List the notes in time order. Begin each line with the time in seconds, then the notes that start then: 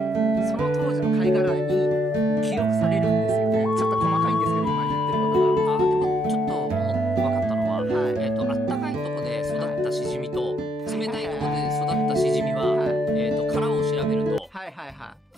Already playing: C#3 G3 E5
0.15 A3
0.37 G3
0.58 D3 B4
0.81 D4
1.02 A3
1.24 F#4 C#5
1.47 A4
1.57 D5
1.69 F#4
1.91 D4
2.14 A3
2.37 D4
2.53 F#5
2.57 A2 E5
2.81 E3
3.03 A3
3.29 G4
3.53 A4
3.65 C#6
3.78 G4
4.01 E3
4.23 A3
4.46 E3
4.64 D3 B5
4.90 D4
5.12 A3
5.34 F#4
5.57 A4
5.67 A5
5.79 F#4
6.01 D4 F#5
6.24 A3
6.47 D4
6.70 G2 E5
6.94 B3
7.17 B3 G4
7.42 A2
7.65 D4
7.79 B4
7.89 D4 F#4
8.15 A2 C#5
8.41 B3
8.67 B3 G4
8.94 D3 D5
9.22 D4
9.49 A3
9.78 F#4
10.05 A4
10.33 F#4
10.58 D4
10.86 A3
11.13 D4
11.41 D3 F#5
11.65 D4
11.91 A3
12.15 F#4 E5
12.40 A4
12.63 F#4
12.86 D4 D5
13.07 A3
13.31 D4
13.54 D3 A4
13.79 D4
14.02 A3
14.26 E4 B4